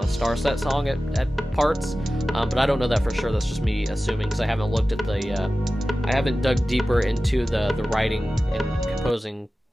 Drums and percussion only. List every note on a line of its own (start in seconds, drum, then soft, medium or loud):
0.02 kick loud
0.02 crash loud
0.25 closed hi-hat medium
0.47 cross-stick loud
0.62 cross-stick medium
0.70 cross-stick medium
0.70 closed hi-hat medium
1.15 kick loud
1.15 closed hi-hat medium
1.38 cross-stick loud
1.53 kick medium
1.61 closed hi-hat medium
1.75 closed hi-hat soft
1.84 cross-stick soft
2.06 closed hi-hat medium
2.21 closed hi-hat soft
2.29 cross-stick loud
2.43 cross-stick medium
2.51 closed hi-hat medium
2.96 kick loud
2.96 closed hi-hat medium
3.10 closed hi-hat soft
3.18 cross-stick loud
3.33 kick loud
3.41 closed hi-hat medium
3.55 closed hi-hat soft
3.64 kick loud
3.86 closed hi-hat medium
4.09 cross-stick loud
4.24 cross-stick medium
4.31 cross-stick medium
4.31 closed hi-hat medium
4.77 kick loud
4.77 closed hi-hat medium
4.99 cross-stick loud
5.14 kick medium
5.22 closed hi-hat medium
5.36 closed hi-hat soft
5.44 cross-stick soft
5.67 closed hi-hat medium
5.81 closed hi-hat soft
5.89 cross-stick loud
6.04 cross-stick medium
6.12 closed hi-hat medium
6.57 kick loud
6.57 closed hi-hat medium
6.71 closed hi-hat soft
6.80 cross-stick loud
6.94 kick loud
7.02 closed hi-hat medium
7.17 closed hi-hat soft
7.24 kick loud
7.47 closed hi-hat medium
7.70 cross-stick loud
7.84 cross-stick medium
7.92 cross-stick medium
7.92 closed hi-hat medium
8.37 kick loud
8.37 closed hi-hat medium
8.60 cross-stick loud
8.74 kick medium
8.83 closed hi-hat medium
8.98 closed hi-hat soft
9.05 cross-stick soft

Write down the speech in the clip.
a Starset song at, at parts. Um, but I don't know that for sure. That's just me assuming because I haven't looked at the, uh, I haven't dug deeper into the the writing and composing,